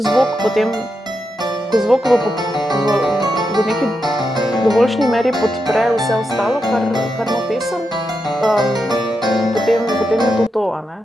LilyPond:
<<
  \new Staff \with { instrumentName = "Harpsichord" } { \time 4/4 \key d \minor \tempo 4 = 92 << { d''8 e''8 f''8 e''8 d''8 c''8 bes'8 a'8~ | a'16 d''8 cis''16 a'16 g'16 ais'8 a'8 c''8 bes'8 a'8 | f''8 g''8 a''8 g''8 f''8 e''8 d''8 c''8~ | c''16 f''8 e''16 c''16 bes'16 d''8 c''8 e''8 d''8 c''8 | } \\ { f'1 | g'2 f'2 | f'1 | e'2 f'2 | } >> }
  \new Staff \with { instrumentName = "Harpsichord" } { \clef bass \time 4/4 \key d \minor d8 g4. f4 d16 e16 f16 d16 | cis8 d16 e16 f8 e8 d16 c16 bes,16 a,4~ a,16 | f,8 d8 c8 bes,8 a,8 c8 f4 | e8 d8 c8 bes,8 a,8 g,8 f,8 a,8 | }
>>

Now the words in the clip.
zvok potem, ko zvok v, v, v neki dovoljšni meri podpre vse ostalo, kar, kar ima pesem, um, potem, potem je to to,